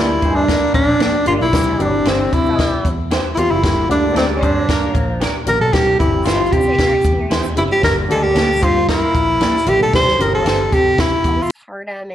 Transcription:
Already playing: picked electric bass D2, upright piano G3 A#3 D4 A#4, horn section D4 D5, tenor saxophone E4
0.22 picked electric bass G2, horn section C4 C5, kick, closed hi-hat
0.35 tenor saxophone D4
0.48 horn section A#3 A#4, kick, snare, closed hi-hat
0.74 picked electric bass A#1, tenor saxophone D4, kick, closed hi-hat
0.87 picked electric bass A#1
0.99 clean electric guitar A#3 D4 G4, snare, closed hi-hat
1.26 picked electric bass G1, upright piano G3 A#3 D4 A#4, tenor saxophone F4, closed hi-hat
1.40 picked electric bass B1, tenor saxophone E4
1.53 picked electric bass C2, upright piano E3 G3 C4 G4, kick, snare, closed hi-hat
1.79 picked electric bass G1, upright piano E3 G3 C4 G4, tenor saxophone D4, closed hi-hat
2.05 picked electric bass G1, tenor saxophone C4, clean electric guitar E4 G4 C5, snare, closed hi-hat
2.33 picked electric bass C3, tenor saxophone E4, kick, closed hi-hat
2.59 kick, snare, closed hi-hat
2.85 picked electric bass E2, kick, closed hi-hat
3.11 clean electric guitar E4 G4 C5, snare, closed hi-hat
3.35 picked electric bass E2, upright piano E3 G3 C4 G4, tenor saxophone E4 F4, closed hi-hat
3.51 picked electric bass F#1, tenor saxophone E4
3.62 picked electric bass G1, upright piano D3 G3 A#3 G4, kick, snare, closed hi-hat
3.88 picked electric bass D2, upright piano D3 G3 A#3 G4, horn section D4 D5, tenor saxophone D4, closed hi-hat
4.15 picked electric bass D2, tenor saxophone C4, clean electric guitar G4 A#4 D5, snare, closed hi-hat
4.36 tenor saxophone C#4
4.41 picked electric bass G2, horn section C4 C5, tenor saxophone D4, kick, closed hi-hat
4.69 horn section A#3 A#4, kick, snare, closed hi-hat
4.95 picked electric bass A#1, kick, closed hi-hat
5.20 clean electric guitar G4 A#4 D5, snare, closed hi-hat
5.46 picked electric bass A#1, upright piano D3 G3 A#3 G4, tenor saxophone A#4, closed hi-hat
5.60 picked electric bass B1, tenor saxophone A4
5.73 picked electric bass C2, upright piano E3 G3 C4 G4, tenor saxophone G4, kick, snare, closed hi-hat
5.99 picked electric bass G1, upright piano E3 G3 C4 G4, tenor saxophone E4, kick, closed hi-hat
6.25 picked electric bass G1, clean electric guitar E4 G4 C5, tenor saxophone F4, snare, closed hi-hat
6.52 picked electric bass C3, tenor saxophone G4, kick, closed hi-hat
6.79 kick, snare, closed hi-hat
7.05 picked electric bass E2, kick, closed hi-hat
7.30 picked electric bass E2, clean electric guitar E4 G4 C5, snare, closed hi-hat
7.56 picked electric bass F#1, upright piano E3 G3 C4 G4, tenor saxophone E4, closed hi-hat
7.72 tenor saxophone G4
7.82 picked electric bass G1, upright piano D3 G3 A#3 G4, tenor saxophone A#4, kick, snare, closed hi-hat
8.08 picked electric bass D2, upright piano D3 G3 A3 G4, horn section D4 D5, tenor saxophone A4, closed hi-hat
8.15 upright piano A#3
8.23 tenor saxophone G4
8.35 picked electric bass D2, clean electric guitar A#3 D4 G4, snare, closed hi-hat
8.62 picked electric bass G2, horn section C4 C5, tenor saxophone F4, kick, closed hi-hat
8.89 horn section A#3 A#4, tenor saxophone E4, kick, snare, closed hi-hat
9.15 picked electric bass A#1, kick, closed hi-hat
9.40 clean electric guitar A#3 D4 G4, snare, closed hi-hat
9.66 picked electric bass A#1, upright piano D3 G3 A#3 G4, tenor saxophone G4, closed hi-hat
9.80 picked electric bass B1, tenor saxophone A4
9.92 picked electric bass C2, upright piano E3 G3 C4 G4, tenor saxophone C5, kick, snare, closed hi-hat
10.08 snare
10.18 picked electric bass G1, upright piano E3 G3 C4 G4, tenor saxophone A#4, closed hi-hat
10.35 tenor saxophone A4
10.45 picked electric bass G1, clean electric guitar E4 G4 C5, snare, closed hi-hat
10.72 picked electric bass C3, tenor saxophone G4, kick, closed hi-hat
10.98 tenor saxophone E4, kick, snare, closed hi-hat
11.24 picked electric bass E2, kick, closed hi-hat
11.42 tenor saxophone F4

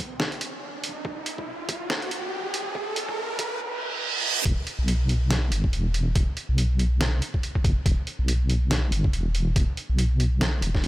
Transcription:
Already playing: wobble bass B1, riser
0.20 snare
0.32 closed hi-hat
0.41 closed hi-hat
0.83 wobble bass G1, closed hi-hat
1.05 wobble bass E1, kick
1.26 closed hi-hat
1.38 wobble bass B1, kick
1.69 kick, closed hi-hat
1.90 snare
2.02 closed hi-hat
2.11 wobble bass G1, closed hi-hat
2.32 wobble bass E1
2.54 closed hi-hat
2.75 wobble bass E1, kick
2.96 closed hi-hat
3.09 wobble bass B1, kick
3.39 kick, closed hi-hat
3.60 reverse cymbal
4.45 wobble bass E1, kick, closed hi-hat
4.67 closed hi-hat
4.79 wobble bass B1
4.88 closed hi-hat
5.09 closed hi-hat
5.31 snare, closed hi-hat
5.52 wobble bass G1, closed hi-hat
5.64 kick
5.73 wobble bass E1, closed hi-hat
5.94 closed hi-hat
6.15 wobble bass E1, kick, closed hi-hat
6.37 closed hi-hat
6.49 wobble bass B1
6.58 closed hi-hat
6.79 closed hi-hat
7.01 snare, closed hi-hat
7.22 closed hi-hat
7.34 kick
7.43 closed hi-hat
7.55 kick
7.64 wobble bass G1, kick, closed hi-hat
7.86 wobble bass E1, kick, closed hi-hat
8.07 closed hi-hat
8.19 wobble bass B1
8.28 closed hi-hat
8.50 closed hi-hat
8.71 snare, closed hi-hat
8.92 wobble bass G1, closed hi-hat
9.04 kick
9.13 wobble bass E1, closed hi-hat
9.35 closed hi-hat
9.56 wobble bass E1, kick, closed hi-hat
9.77 closed hi-hat
9.90 wobble bass B1
9.99 closed hi-hat
10.20 closed hi-hat
10.41 snare, closed hi-hat
10.62 wobble bass E1, closed hi-hat
10.75 wobble bass E1, kick, snare
10.84 closed hi-hat

